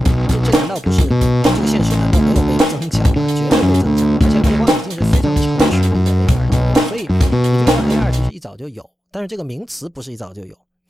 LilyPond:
<<
  \new Staff \with { instrumentName = "Fingered electric bass" } { \clef bass \time 9/8 \key d \major \tempo 4. = 87 b,,8 b,,8 r8. fis,16 r16 b,8. b,,16 d,8 a,,8. | d,8 d,8 r8. a,,16 r16 d8. d,16 fis,8 d,8. | d,8 d,8 r8. a,,16 r16 d8. d,16 fis,8 fis,8. | b,,8 b,,8 r8. fis,16 r16 b,8. b,,16 d,8 b,,8. | }
  \new DrumStaff \with { instrumentName = "Drums" } \drummode { \time 9/8 <hh bd>8 <hh bd>8 <hh sn>8 hh8 <hh bd>8 <hh bd>8 <hh sn>8 hh8 <hh sn>8 | <hh bd>8 <hh bd>8 <hh sn>8 hh8 <hh bd>8 hh8 <hh sn>8 hh8 hh8 | <hh bd>8 <hh bd sn>8 <hh sn>8 hh8 <hh bd>8 <hh bd>8 <hh sn>8 hh8 hh8 | <hh bd>8 <hh bd>8 <hh sn>8 hh8 <hh bd sn>8 hh8 <hh sn>8 <hh sn>8 hh8 | }
>>